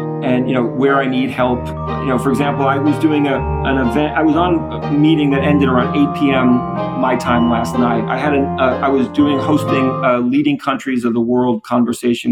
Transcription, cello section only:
1.38 D#2
2.36 A#2
3.34 D2
4.33 D#2
5.30 F2
6.28 C2
7.25 E2
8.22 F2
9.19 A2

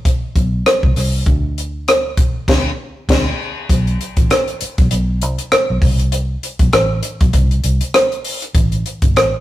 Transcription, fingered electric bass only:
0.36 B1
0.84 C2
0.97 C2
1.27 D2
2.49 D2
3.09 D2
3.70 B1
4.17 A1
4.62 muted fingered electric bass stroke
4.79 B1
4.92 B1
5.22 C2
5.53 muted fingered electric bass stroke
5.70 B1
5.82 C2
6.60 B1
6.74 A1
7.21 B1
7.34 C2
7.64 C2
8.55 A1
9.03 G1
9.17 A1

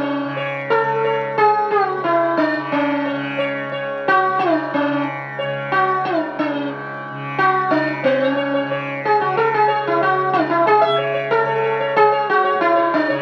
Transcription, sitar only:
Already playing: C#4
0.03 C#5
0.37 C#5
0.70 A4
1.04 C#5
1.38 G#4
1.71 F#4
2.04 E4
2.37 D4
2.72 C#4
3.06 C#5
3.39 C#5
3.72 C#5
4.08 F#4
4.39 D4
4.74 C#4
5.39 C#5
5.72 F#4
6.05 D4
6.39 C#4
7.38 F#4
7.71 D4
8.03 B3 C#5
8.20 C4 C#5
8.32 C#4
8.36 C#5
8.54 C#5
8.71 C#5
9.05 G#4
9.21 F#4
9.37 A4
9.54 G#4
9.68 C#5
9.87 E4
10.03 F#4
10.33 D4
10.50 E4
10.67 G#4
10.81 E5
10.98 C#5
11.14 C#5
11.31 A4
11.46 C#5
11.63 C#5
11.80 C#5
11.96 G#4
12.12 C#5
12.30 F#4
12.44 C#5
12.61 E4
12.76 C#5
12.94 D4
13.09 C#5

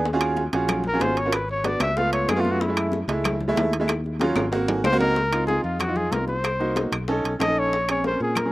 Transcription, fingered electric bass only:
Already playing: D#2
0.53 A#1
1.00 G#1
1.80 C#2
2.28 F#2
3.08 C#2
3.56 D#2
4.36 G#1
4.84 C#2
5.64 F2
6.11 C2
6.92 B1
7.24 B1
7.40 A#1
8.20 A#2

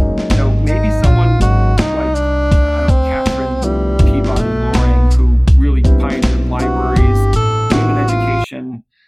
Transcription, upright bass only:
Already playing: F#1
0.16 muted upright bass stroke
0.30 G#1
1.04 A#1
1.40 G#1
1.77 C2
2.52 D2
3.12 muted upright bass stroke
3.26 C2
4.00 G1
4.36 B1
4.73 B1
5.48 C2
6.09 muted upright bass stroke
6.22 B1
6.97 G1
7.33 A1
7.70 A1

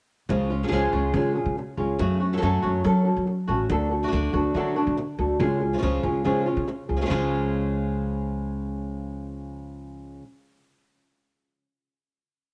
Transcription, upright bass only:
0.29 C#2
0.71 C#2
0.93 C#2
1.13 C#3
1.45 C#3
1.77 C#2
1.99 F#2
2.42 F#2
2.63 F#2
2.84 F#3
3.16 F#3
3.48 A1
3.69 D2
4.13 D2
4.34 D2
4.54 D3
4.87 D3
5.19 D2
5.40 C#2
5.82 C#2
6.03 C#2
6.25 C#3
6.57 C#3
6.89 C#2
7.10 C#2

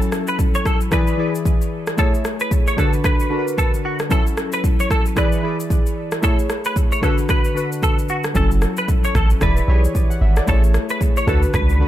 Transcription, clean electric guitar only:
0.28 B4
0.55 C#5
0.66 A4
0.93 B4
1.99 A4
2.41 B4
2.68 C#5
2.79 A4
3.05 B4
3.58 A4
3.85 F#4
4.11 A4
4.54 B4
4.80 C#5
4.91 A4
5.18 B4
6.24 A4
6.66 B4
6.92 C#5
7.03 A4
7.30 B4
7.83 A4
8.10 F#4
8.36 A4
8.78 B4
9.05 C#5
9.16 A4
9.42 B4
10.49 A4
10.90 B4
11.17 C#5
11.28 A4
11.55 B4

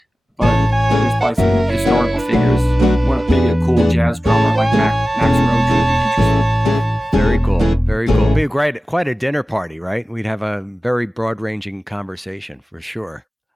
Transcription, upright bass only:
0.42 A1
1.38 F#1
2.33 B1
3.29 E2
4.25 A1
5.21 E1
6.18 A1
7.13 E1
8.09 A1

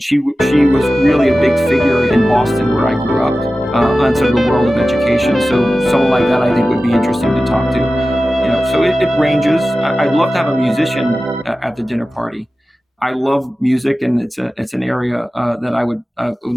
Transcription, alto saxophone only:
0.40 A4
0.83 B4
1.19 E5
1.25 D5
1.67 B4
2.10 A4
2.36 G4
3.82 A4
4.24 B4
4.37 C5
4.49 A4
4.67 D5
5.35 C5
5.52 B4
7.23 E5

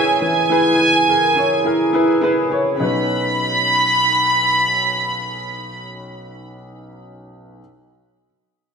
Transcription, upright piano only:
Already playing: E4 G#4 A#4 B4 C#5
0.21 E3 E4 G#4 B4
0.50 E4 G#4 B4
0.78 E4 B4
1.08 E4 G#4 A#4
1.36 E4 G#4 C#5
1.64 E4 G#4 A#4
1.93 E4 G#4 B4
2.21 E4 G#4 B4
2.50 E4 G#4 C#5
2.76 C#4
2.80 B1 D#4 B4

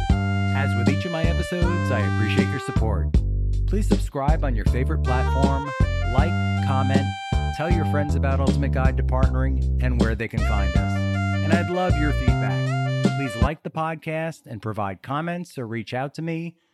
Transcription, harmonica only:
Already playing: G5
0.13 F5
0.89 D5
1.65 C5
2.02 G4
5.07 G4
5.28 A#4
5.65 C5
5.84 D5
6.03 F5
6.59 G5
10.40 F5
10.59 D5
10.77 F5
10.97 D5
11.16 F5
11.36 D5
11.53 F5
11.73 D5
11.92 F5
12.11 D5
12.29 F5
12.49 D5
12.67 F5
12.87 D5
13.06 F5
13.26 D5
13.43 C5

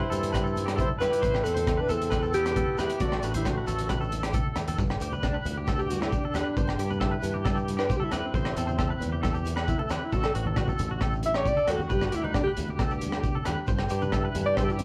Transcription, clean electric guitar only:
0.10 A4
0.33 B4
0.44 A4
0.66 G4
0.76 A4
0.99 B4
1.11 G4
1.22 C5
1.44 B4
1.54 C5
1.77 B4
1.89 A4
2.10 B4
2.23 A4
2.45 G4
2.57 A4
2.78 B4
2.90 G4
3.01 D5
3.24 B4
3.34 C5
3.58 B4
3.67 A4
3.90 B4
4.01 A4
4.23 G4
4.34 A4
4.68 A4
4.79 muted clean electric guitar stroke
5.02 G4
5.13 B4
5.23 D4
5.34 B4
5.57 G4
5.68 A4
5.79 G4
6.02 G4
6.25 A4
6.36 B4
6.58 C5
6.80 G4
6.90 B4
7.00 A4
7.11 B4
7.34 G4
7.45 A4
7.55 G4
7.77 G4
8.00 A4
8.12 B4
8.35 C5
8.57 A4
8.67 C5
8.79 A4
8.90 B4
9.12 G4
9.23 A4
9.34 G4
9.56 B4
9.79 A4
9.91 B4
10.13 A4
10.35 F#4
10.47 A4
10.57 F#4
10.69 A4
10.91 F#4
11.01 A4
11.35 G4
11.57 A4
11.68 F#4
11.89 B4
12.12 G4
12.24 B4
12.36 G4
12.47 B4
12.70 G4
12.82 A4
12.91 G4
13.13 G4
13.35 A4
13.46 B4
13.68 C5
13.91 G4
14.02 B4
14.13 A4
14.25 B4
14.46 G4
14.58 A4
14.69 G4

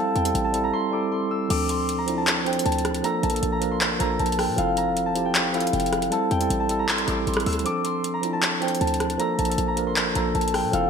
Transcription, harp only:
Already playing: F5 G5 A5
0.16 G5
0.44 A5
0.64 A#5
0.73 C6
0.92 D6
1.12 C6
1.31 E6
1.50 D6
1.69 C6
1.98 A#5
2.18 A5
2.46 G5
2.66 A5
3.04 A#5
3.23 A5
3.52 A#5
3.71 C6
4.00 A#5
4.19 A5
4.39 G5
4.58 F5
4.77 A#5
5.06 A5
5.25 G5
5.54 F5
5.73 G5
6.12 A5
6.31 G5
6.60 A5
6.79 A#5
6.89 C6
7.08 D6
7.27 C6
7.46 E6
7.66 D6
7.85 C6
8.14 A#5
8.33 A5
8.62 G5
8.81 A5
9.19 A#5
9.39 A5
9.68 A#5
9.87 C6
10.16 A#5
10.35 A5
10.54 G5
10.73 F5

